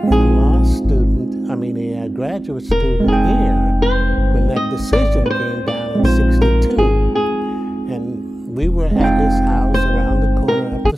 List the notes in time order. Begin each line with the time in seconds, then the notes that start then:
Already playing: F4
0.03 G#3
0.07 A#1 C4
0.12 D#4 G#4
0.16 E4
0.22 F4
0.84 G#1
2.69 E1 A#4
3.00 G#3
3.04 F1 C4
3.08 D#4 G#4
3.13 G5
3.82 C5
4.17 G1
4.56 D#5
4.79 G#1
4.91 G#1 D5
5.26 B4
5.30 C5
5.68 D5
5.95 G#3
6.00 A#1 C4
6.04 D#4 C5
6.08 F4
6.42 A#4
6.77 G#1 G#4
7.15 G#4
8.62 E1
8.91 G#3
8.96 F1 C4
9.00 D#4 F4
9.04 G5
9.74 C5
10.10 G1
10.48 A#4
10.71 G#1
10.84 G#1 G#4